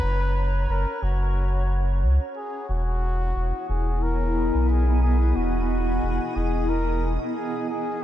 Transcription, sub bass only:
0.03 0.66 F#1 medium
0.69 0.85 F#1 medium
1.02 2.04 F#1 medium
2.02 2.19 C#2 medium
2.69 3.33 E1 medium
3.36 3.52 E1 medium
3.69 4.51 E1 loud
4.54 5.33 B1 medium
5.36 6.00 E1 loud
6.03 6.19 E1 medium
6.36 7.18 E1 loud

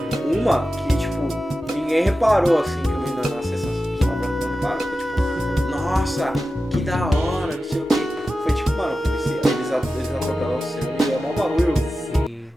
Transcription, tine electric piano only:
0.00 0.88 C#4 medium
0.00 0.92 D#4 medium
0.00 0.90 F#4 medium
0.00 0.92 A#4 medium
0.88 1.97 C#4 medium
0.88 1.97 E4 medium
0.88 1.97 F#4 medium
0.88 1.98 B4 medium
2.83 3.64 C#4 medium
2.83 3.64 E4 medium
2.83 3.65 F#4 medium
2.83 3.65 B4 medium
4.00 4.80 C#4 medium
4.00 4.08 D4 medium
4.00 4.81 F#4 medium
4.00 4.81 B4 loud
4.07 4.84 D#4 medium
5.17 5.72 C#4 medium
5.17 5.72 D#4 medium
5.17 5.72 F#4 medium
5.17 5.73 C#5 loud
5.94 6.75 C#4 medium
5.94 6.75 D#4 medium
5.94 6.75 F#4 medium
5.94 6.76 B4 medium
7.11 7.51 D#4 loud
7.11 7.52 E4 medium
7.11 7.52 G#4 medium
7.11 7.52 A#4 loud
7.70 8.62 D#4 medium
7.70 8.63 E4 medium
7.70 8.63 G#4 medium
7.70 8.63 A#4 medium
9.04 9.85 D#4 medium
9.04 9.85 E4 medium
9.04 9.85 G#4 medium
9.04 9.86 A#4 medium
10.19 11.01 E3 medium
10.19 11.00 D#4 medium
10.19 11.01 G#4 medium
10.19 10.29 A4 medium
10.28 11.05 A#4 loud
11.36 11.91 D#4 medium
11.36 11.91 E4 medium
11.36 11.92 G#4 medium
11.36 11.92 A#4 medium
12.13 12.27 D#4 medium
12.13 12.27 E4 medium
12.13 12.27 G#4 medium
12.13 12.27 A#4 medium
12.13 12.27 A#5 medium

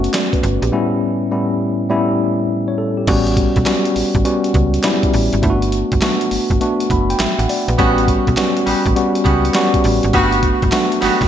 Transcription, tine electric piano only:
0.00 0.74 A3 medium
0.00 0.72 B3 medium
0.00 0.73 C#4 medium
0.00 0.75 F#4 medium
0.14 0.32 D5 medium
0.33 0.61 B4 medium
0.63 0.90 G4 medium
0.72 1.20 A2 medium
0.72 1.20 G3 medium
0.72 1.20 B3 medium
0.72 1.20 C#4 medium
0.72 1.20 E4 loud
1.31 1.79 A2 medium
1.31 1.79 G3 medium
1.31 1.79 B3 medium
1.31 1.79 C#4 medium
1.31 1.79 E4 medium
1.89 2.37 A2 medium
1.89 2.37 G3 medium
1.89 2.38 B3 medium
1.89 2.38 C#4 medium
1.89 2.38 E4 loud
2.68 2.78 C#5 medium
2.78 2.97 A4 medium
2.97 3.25 G4 medium
3.07 3.55 G3 medium
3.07 3.55 B3 medium
3.07 3.55 C#4 medium
3.07 3.55 F#4 loud
3.65 4.14 G3 medium
3.65 4.14 B3 medium
3.65 4.14 C#4 medium
3.65 4.14 F#4 medium
4.24 4.72 G3 medium
4.24 4.73 B3 medium
4.24 4.73 C#4 medium
4.24 4.73 F#4 medium
4.84 5.31 G3 medium
4.84 5.32 B3 medium
4.84 5.32 C#4 medium
4.84 5.32 E4 loud
5.42 5.90 A3 medium
5.42 5.90 B3 medium
5.42 5.90 D4 medium
5.42 5.52 E4 medium
5.50 5.94 F#4 loud
6.02 6.49 A3 medium
6.02 6.50 B3 medium
6.02 6.50 D4 medium
6.02 6.50 F#4 medium
6.61 7.08 A3 medium
6.61 7.08 B3 medium
6.61 7.09 D4 medium
6.61 7.09 F#4 medium
6.91 7.09 B5 medium
7.10 7.19 G5 medium
7.20 7.38 E5 medium
7.39 7.49 F#5 medium
7.49 7.68 D5 medium
7.69 7.96 B4 medium
7.78 8.26 G3 medium
7.78 8.26 B3 medium
7.78 8.26 C#4 medium
7.78 8.26 F#4 medium
8.37 8.85 G3 medium
8.37 8.85 B3 medium
8.37 8.85 C#4 medium
8.37 8.85 F#4 medium
8.96 9.43 G3 medium
8.96 9.44 B3 medium
8.96 9.44 C#4 medium
8.96 9.44 F#4 medium
9.55 10.02 G3 loud
9.55 10.03 B3 medium
9.55 10.03 C#4 medium
9.55 10.03 F#4 loud
10.13 10.61 A3 medium
10.13 10.61 B3 medium
10.13 10.61 D4 medium
10.13 10.62 F#4 medium
10.72 11.20 A3 medium
10.72 11.20 B3 medium
10.72 11.20 D4 medium
10.72 11.20 F#4 medium

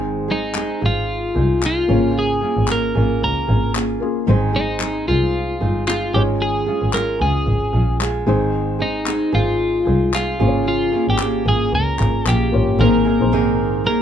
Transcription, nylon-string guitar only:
0.00 0.29 G#2 medium
0.00 0.29 D#3 medium
0.00 0.29 G#3 medium
0.00 0.29 C4 medium
0.00 0.28 D#4 medium
0.00 0.27 G#4 medium
0.28 0.53 G#3 soft
0.28 0.54 C4 soft
0.28 0.55 D#4 soft
0.28 0.55 G#4 medium
0.54 0.81 G#3 medium
0.54 0.82 C4 medium
0.54 0.81 D#4 medium
0.54 0.80 G#4 medium
0.81 1.36 G#3 soft
0.81 1.35 C4 soft
0.81 1.34 D#4 medium
0.81 1.33 G#4 soft
1.34 1.60 G#3 soft
1.34 1.62 C4 soft
1.34 1.62 D#4 soft
1.34 1.61 G#4 soft
1.62 1.88 G#3 soft
1.62 1.89 C4 medium
1.62 1.89 D#4 medium
1.62 1.87 G#4 medium
1.88 2.43 G#2 soft
1.88 2.43 C#3 medium
1.88 2.43 A#3 medium
1.88 2.42 C#4 medium
1.88 2.41 F4 medium
1.88 2.41 G#4 medium
2.41 2.66 A#3 soft
2.41 2.67 C#4 soft
2.41 2.69 F4 soft
2.41 2.68 G#4 soft
2.68 2.95 A#3 medium
2.68 2.95 C#4 medium
2.68 2.95 F4 medium
2.68 2.94 G#4 medium
2.95 3.49 A#3 soft
2.95 3.48 C#4 soft
2.95 3.47 F4 soft
2.95 3.47 G#4 medium
3.47 3.73 A#3 soft
3.47 3.74 C#4 soft
3.47 3.75 F4 soft
3.47 3.74 G#4 soft
3.74 4.27 A#3 soft
3.74 4.28 C#4 medium
3.74 4.28 F4 soft
3.74 4.28 G#4 medium
4.27 4.54 G#2 medium
4.27 4.54 D#3 medium
4.27 4.55 G#3 medium
4.27 4.54 C4 medium
4.27 4.53 D#4 loud
4.27 4.52 G#4 medium
4.53 4.79 G#3 soft
4.53 4.80 C4 soft
4.53 4.81 D#4 soft
4.53 4.81 G#4 medium
4.80 5.07 G#3 medium
4.80 5.08 C4 medium
4.80 5.08 D#4 medium
4.80 5.07 G#4 medium
5.08 5.63 G#3 soft
5.08 5.61 C4 soft
5.08 5.61 D#4 soft
5.08 5.60 G#4 soft
5.60 5.85 G#3 soft
5.60 5.87 C4 soft
5.60 5.88 D#4 soft
5.60 5.88 G#4 soft
5.87 6.14 G#3 soft
5.87 6.14 C4 medium
5.87 6.14 D#4 medium
5.87 6.12 G#4 medium
6.14 6.68 G#2 medium
6.14 6.71 D#3 medium
6.14 6.69 G#3 medium
6.14 6.67 C#4 medium
6.14 6.66 F4 medium
6.14 6.66 G#4 medium
6.66 6.92 G#3 soft
6.66 6.93 C#4 soft
6.66 6.94 F4 medium
6.66 6.94 G#4 soft
6.93 7.20 G#3 medium
6.93 7.21 C#4 medium
6.93 7.20 F4 medium
6.93 7.18 G#4 medium
7.19 7.75 G#3 soft
7.19 7.74 C#4 soft
7.19 7.73 F4 soft
7.19 7.73 G#4 soft
7.73 7.98 G#3 soft
7.73 8.00 C#4 soft
7.73 8.00 F4 soft
7.73 8.00 G#4 soft
8.00 8.26 G#3 medium
8.00 8.27 C#4 medium
8.00 8.27 F4 medium
8.00 8.25 G#4 medium
8.26 8.81 G#2 medium
8.26 8.81 D#3 medium
8.26 8.81 G#3 medium
8.26 8.80 C4 medium
8.26 8.79 D#4 medium
8.26 8.78 G#4 medium
8.79 9.04 G#3 soft
8.79 9.05 C4 soft
8.79 9.07 D#4 medium
8.79 9.06 G#4 soft
9.06 9.33 G#3 medium
9.06 9.33 C4 medium
9.06 9.32 D#4 medium
9.06 9.31 G#4 medium
9.32 9.87 G#3 soft
9.32 9.86 C4 soft
9.32 9.85 D#4 soft
9.32 9.84 G#4 medium
9.85 10.11 G#3 soft
9.85 10.12 C4 soft
9.85 10.13 D#4 soft
9.85 10.13 G#4 soft
10.12 10.39 G#3 medium
10.12 10.40 C4 medium
10.12 10.40 D#4 medium
10.12 10.39 G#4 medium
10.40 10.94 G#2 soft
10.40 10.94 C#3 medium
10.40 10.94 A#3 medium
10.40 10.93 C#4 medium
10.40 10.92 F4 medium
10.40 10.92 G#4 medium
10.92 11.18 A#3 soft
10.92 11.19 C#4 soft
10.92 11.20 F4 soft
10.92 11.19 G#4 soft
11.19 11.46 A#3 medium
11.19 11.46 C#4 medium
11.19 11.45 F4 medium
11.19 11.44 G#4 medium
11.45 12.02 A#3 soft
11.45 12.00 C#4 soft
11.45 11.99 F4 medium
11.45 11.99 G#4 medium
11.99 12.24 A#3 soft
11.99 12.26 C#4 soft
11.99 12.26 F4 soft
11.99 12.26 G#4 soft
12.26 12.79 A#3 medium
12.26 12.79 C#4 medium
12.26 12.80 F4 medium
12.79 13.05 G#2 medium
12.79 13.06 D#3 medium
12.79 13.06 A#3 medium
12.79 13.06 C4 medium
12.79 13.05 D#4 medium
12.79 13.04 G#4 medium
13.05 13.31 A#3 medium
13.05 13.32 C4 soft
13.05 13.32 D#4 medium
13.05 13.32 G#4 medium
13.32 13.85 G#2 medium
13.32 13.85 D#3 medium
13.32 13.83 A#3 medium
13.32 13.85 C4 medium
13.32 13.85 D#4 medium
13.32 13.87 G#4 medium
13.84 14.01 A#3 medium
13.84 14.01 C4 medium
13.84 14.01 D#4 medium
13.84 14.01 G#4 medium

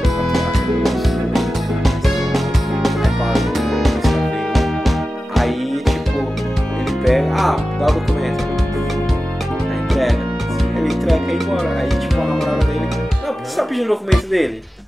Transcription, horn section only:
0.04 1.00 E4 medium
0.04 1.00 G#4 medium
0.04 1.04 B4 loud
2.04 2.35 F4 medium
2.04 2.95 G#4 medium
2.04 2.34 C#5 loud
2.36 3.01 C#4 medium
2.36 3.01 F4 medium
2.36 2.96 A#4 loud
2.96 3.05 G#4 loud
3.05 3.55 D4 medium
3.05 3.95 F4 medium
3.05 3.46 A#4 loud
3.47 3.56 B4 medium
3.56 4.02 B3 medium
3.56 4.02 D4 medium
3.56 3.96 G#4 loud
3.96 4.06 F4 medium
4.07 5.53 A#3 medium
4.07 5.53 D#4 medium
4.07 5.57 G4 loud
6.07 7.03 D#4 medium
6.07 6.37 G#4 medium
6.07 6.21 C5 medium
6.39 6.56 G#4 medium
6.58 6.88 G4 medium
6.88 7.06 F4 medium
7.07 7.54 A#3 medium
7.07 7.54 C#4 medium
7.07 7.58 F#4 medium
7.58 8.04 A#3 medium
7.58 8.04 C4 medium
7.58 7.87 F#4 medium
7.91 8.09 G#4 medium
8.09 9.36 G#3 medium
8.09 9.36 C#4 medium
8.09 9.41 F4 medium
9.42 9.60 G4 medium
9.60 10.06 C4 medium
9.60 10.06 D#4 medium
9.60 10.11 A4 medium
10.10 11.07 C#4 medium
10.10 11.07 F4 medium
10.10 10.86 A#4 medium
11.10 12.08 C#4 medium
11.10 11.60 F4 medium
11.10 11.57 A#4 medium
11.61 12.08 F4 medium
11.61 12.08 A#4 medium
11.61 12.08 C#5 medium
12.10 12.62 D#4 medium
12.10 12.61 G4 medium
12.10 12.61 C5 medium
12.60 13.11 D#4 medium
12.60 13.10 G4 medium
12.60 13.11 A#4 medium
13.11 13.95 A#3 medium
13.11 13.95 D#4 medium
13.11 13.92 G4 medium
14.12 14.23 F4 medium
14.12 14.23 A#4 medium
14.12 14.23 D5 loud

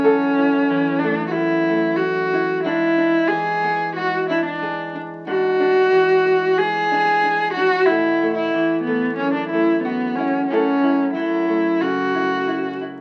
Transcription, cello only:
0.00 1.00 C#4 loud
0.99 1.26 D4 medium
1.27 1.97 E4 medium
1.27 1.33 F#4 medium
1.96 2.63 F#4 medium
2.64 3.29 E4 medium
3.27 3.95 G#4 loud
3.96 4.27 F#4 medium
4.29 4.44 E4 medium
4.46 4.91 D4 medium
5.28 6.60 F#4 loud
6.58 7.53 G#4 loud
7.54 7.87 F#4 loud
7.86 8.34 E4 medium
8.34 8.81 E4 medium
8.84 9.15 B3 medium
9.16 9.33 C#4 medium
9.34 9.49 D4 medium
9.50 9.81 E4 medium
9.83 10.17 B3 medium
10.15 10.47 C#4 medium
10.47 11.10 C#4 medium
11.14 11.82 E4 medium
11.80 12.79 F#4 medium

